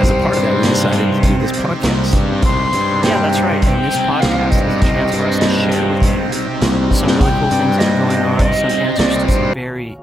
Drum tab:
HH |x-x-x-x-x-x-x-x-|x-x-x-x-x-x-x-x-|x-x-x-x-x-x-x---|x-x-x-x-x-x-x-x-|
SD |----o-------o---|----o-------o---|----o-------o--o|----o-------o---|
BD |o-------o-----o-|o-------o-----o-|o-------o-----o-|o-------o-----o-|